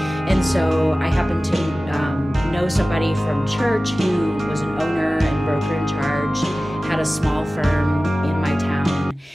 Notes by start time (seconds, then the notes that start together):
Already playing: F1 F2 C3 D#3 G#3 C4 G#4
0.30 F1 F2 D#3, kick, closed hi-hat
0.71 D#3, closed hi-hat
1.12 G#3, kick, closed hi-hat
1.52 D#3, snare, closed hi-hat
1.93 C3 G#3, closed hi-hat
2.34 D#3 C4 A#4, kick, closed hi-hat
2.75 G#1 G#2 D#3 C5, kick, closed hi-hat
3.17 D#3 G#3, closed hi-hat
3.58 A#3 C4 A#4, closed hi-hat
3.98 D#3 G#3 G#4, snare, closed hi-hat
4.39 D#3 A#3, closed hi-hat
4.80 G#3 C4 F#4, closed hi-hat
5.20 G#1 G#2 D#3 G#4, kick, closed hi-hat
5.61 D#3 G#3, snare, closed hi-hat
6.01 A#3 C4 C5, closed hi-hat
6.42 D#3 G#3, snare, closed hi-hat
6.82 D#3 A#3, closed hi-hat
7.23 G#3 C4, kick, closed hi-hat
7.63 F#1 F#2 A#3 A#4, kick, closed hi-hat
8.04 F#3 A#3, closed hi-hat
8.44 A#3 C#4 G#4, closed hi-hat
8.85 F#3 A#3, snare, closed hi-hat